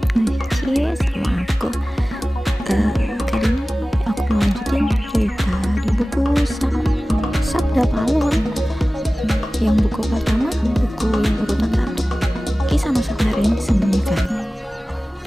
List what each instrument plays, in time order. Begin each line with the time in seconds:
0.03 synth arpeggio sound C#4, kick
0.16 synth arpeggio sound B3, percussion blips
0.27 fm bass C#2, synth arpeggio sound C#4, closed hi-hat
0.40 synth arpeggio sound C#4, percussion blips
0.51 synth arpeggio sound B3, kick, clap
0.65 synth arpeggio sound C#4, percussion blips
0.76 fm bass C#2, synth arpeggio sound C#4, closed hi-hat
0.89 synth arpeggio sound B3
1.00 synth arpeggio sound C#4, kick
1.14 synth arpeggio sound C#4
1.25 fm bass B1, synth arpeggio sound B3, kick, closed hi-hat
1.38 synth arpeggio sound C#4
1.49 synth arpeggio sound C#4, kick, clap
1.62 synth arpeggio sound B3, percussion blips
1.73 fm bass C#2, synth arpeggio sound C#4, closed hi-hat
1.87 synth arpeggio sound C#4
1.98 synth arpeggio sound B3, kick
2.11 synth arpeggio sound C#4, percussion blips
2.22 fm bass C#2, synth arpeggio sound C#4, closed hi-hat
2.36 synth arpeggio sound B3
2.47 synth arpeggio sound C#4, kick, clap
2.60 synth arpeggio sound C#4, percussion blips
2.71 fm bass C#2, synth arpeggio sound B3, closed hi-hat
2.84 synth arpeggio sound C#4
2.95 synth arpeggio sound C#4, kick
3.09 synth arpeggio sound B3
3.20 fm bass B1, synth arpeggio sound C#4, closed hi-hat, percussion blips
3.33 synth arpeggio sound C#4, percussion blips
3.44 synth arpeggio sound B3, kick, clap
3.58 synth arpeggio sound C#4
3.68 fm bass C#2, synth arpeggio sound C#4, closed hi-hat
3.82 synth arpeggio sound B3
3.93 synth arpeggio sound C#4, kick
4.06 synth arpeggio sound C#4, percussion blips
4.17 fm bass C#2, synth arpeggio sound B3, closed hi-hat
4.31 synth arpeggio sound C#4, percussion blips
4.42 synth arpeggio sound C#4, kick, clap
4.55 synth arpeggio sound B3, percussion blips
4.66 fm bass C#2, synth arpeggio sound C#4, closed hi-hat
4.80 synth arpeggio sound C#4
4.91 synth arpeggio sound B3, kick
5.04 synth arpeggio sound C#4
5.15 fm bass B1, synth arpeggio sound C#4, kick, closed hi-hat
5.28 synth arpeggio sound B3
5.39 synth arpeggio sound C#4, kick, clap
5.53 synth arpeggio sound C#4, percussion blips
5.64 fm bass C#2, synth arpeggio sound B3, closed hi-hat
5.77 synth arpeggio sound C#4
5.88 synth arpeggio sound C#4, kick
6.01 synth arpeggio sound B3, percussion blips
6.12 fm bass C#2, synth arpeggio sound C#4, closed hi-hat
6.26 synth arpeggio sound C#4, percussion blips
6.37 synth arpeggio sound B3, kick, clap
6.50 synth arpeggio sound C#4, percussion blips
6.61 fm bass C#2, synth arpeggio sound C#4, closed hi-hat
6.74 synth arpeggio sound B3
6.86 synth arpeggio sound C#4, kick, swell
6.99 synth arpeggio sound C#4
7.10 fm bass B1, synth arpeggio sound G#4, kick, closed hi-hat, percussion blips
7.23 synth arpeggio sound B3, percussion blips
7.34 synth arpeggio sound C#5, kick, clap
7.48 synth arpeggio sound C#5
7.59 fm bass C#2, synth arpeggio sound C#4, closed hi-hat
7.72 synth arpeggio sound G#3
7.83 synth arpeggio sound C#4, kick, maracas
7.96 synth arpeggio sound E4, percussion blips, maracas
8.08 fm bass C#2, synth arpeggio sound B3, closed hi-hat, maracas
8.21 synth arpeggio sound C#4, percussion blips, maracas
8.32 synth arpeggio sound E4, kick, clap, maracas
8.45 synth arpeggio sound B3, percussion blips, maracas
8.56 fm bass C#2, synth arpeggio sound C#4, closed hi-hat, maracas
8.70 synth arpeggio sound E4, maracas
8.81 synth arpeggio sound B3, kick, maracas
8.94 synth arpeggio sound C#4, maracas
9.05 fm bass B1, synth arpeggio sound E4, kick, closed hi-hat, maracas
9.18 synth arpeggio sound B3, maracas
9.30 synth arpeggio sound C#4, kick, clap, maracas
9.43 synth arpeggio sound E4, percussion blips, maracas
9.54 fm bass C#2, synth arpeggio sound B3, closed hi-hat, maracas
9.67 synth arpeggio sound C#4, maracas
9.78 synth arpeggio sound E4, kick, maracas
9.91 synth arpeggio sound B3, percussion blips, maracas
10.03 fm bass C#2, synth arpeggio sound C#4, closed hi-hat, maracas
10.16 synth arpeggio sound E4, maracas
10.27 synth arpeggio sound B3, kick, clap, maracas
10.40 synth arpeggio sound C#4, percussion blips, maracas
10.51 fm bass C#2, synth arpeggio sound E4, closed hi-hat, maracas
10.65 synth arpeggio sound B3, maracas
10.76 synth arpeggio sound C#4, kick, maracas
10.89 synth arpeggio sound E4, maracas
11.00 fm bass B1, synth arpeggio sound B3, closed hi-hat, percussion blips, maracas
11.14 synth arpeggio sound C#4, percussion blips, maracas
11.24 synth arpeggio sound E4, kick, clap, maracas
11.38 synth arpeggio sound B3, maracas
11.49 fm bass C#2, synth arpeggio sound C#4, closed hi-hat, maracas
11.62 synth arpeggio sound E4, maracas
11.73 synth arpeggio sound B3, kick, maracas
11.87 synth arpeggio sound C#4, percussion blips, maracas
11.98 fm bass C#2, synth arpeggio sound E4, closed hi-hat, maracas
12.11 synth arpeggio sound B3, percussion blips, maracas
12.22 synth arpeggio sound C#4, kick, clap, maracas
12.35 synth arpeggio sound E4, percussion blips, maracas
12.47 fm bass C#2, synth arpeggio sound B3, closed hi-hat, maracas
12.60 synth arpeggio sound C#4, maracas
12.71 synth arpeggio sound E4, kick, maracas
12.84 synth arpeggio sound B3, maracas
12.95 fm bass B1, synth arpeggio sound C#4, kick, closed hi-hat, maracas
13.09 synth arpeggio sound E4, maracas
13.19 synth arpeggio sound B3, kick, clap, maracas
13.33 synth arpeggio sound C#4, percussion blips, maracas
13.44 fm bass C#2, synth arpeggio sound E4, closed hi-hat, maracas
13.57 synth arpeggio sound B3, maracas
13.68 synth arpeggio sound C#4, kick, maracas
13.82 synth arpeggio sound E4, percussion blips, maracas
13.93 fm bass C#2, synth arpeggio sound B3, closed hi-hat, maracas
14.06 synth arpeggio sound C#4, maracas
14.17 synth arpeggio sound E4, kick, clap, maracas